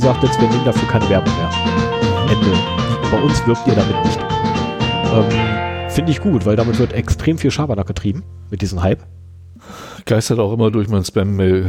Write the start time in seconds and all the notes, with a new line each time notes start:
Already playing: C2 D#3 A#3 G4 A4
0.00 D#4, snare, shekere
0.14 D#2 G4
0.25 C2 A#2 A4, kick, shekere
0.38 snare, high conga
0.50 D#3 G4, snare, shekere
0.75 C2 D#4 A#4, kick, snare, shekere
0.92 D#2
1.01 G4, muted steel-string acoustic guitar stroke, low conga, shekere
1.15 high conga
1.26 F2 F4 C5, kick, snare, shekere
1.51 A#3 A#4, shekere
1.65 C5, snare, high conga
1.77 C4, kick, snare, shekere
1.92 C2 A#4
2.01 A#3, snare, low conga, shekere
2.17 F2 D5
2.28 C2 C3 C5, kick, shekere
2.41 C5, snare, high conga
2.53 C4 A#4, snare, shekere
2.67 F2 C5
2.78 D2 A#3 D5, kick, snare, shekere
2.92 C5
3.03 A#4, muted steel-string acoustic guitar stroke, low conga, shekere
3.17 C5, high conga
3.28 A#1 A#2 F4 A#4, kick, snare, shekere
3.55 A#3, shekere
3.67 snare, high conga
3.78 G4, kick, snare, shekere
3.83 D4
3.94 G1 A4
4.04 A#3, snare, low conga, shekere
4.18 A#1 G4
4.30 G1 F2 A4, kick, shekere
4.43 snare, high conga
4.55 A#2 D4 G4, snare, low conga, shekere
4.80 G1 A#3 A#4, kick, snare, low conga, shekere
4.92 C2, high conga
5.04 G4, high conga, low conga, shekere
5.08 D4
5.19 snare, high conga
5.30 F1 F2 F4, kick, crash, high conga, shekere
5.35 F3 A4
5.39 A3 C5 F5
5.47 C4
5.53 A4
6.58 snare
6.72 snare
6.83 kick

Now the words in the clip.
sagt jetzt, wir nehmen dafür keine Werbung mehr. Ende. Wie, bei uns wirbt ihr damit nicht. Ähm, Finde ich gut, weil damit wird extrem viel Schabernack getrieben mit diesem Hype. Geistert auch immer durch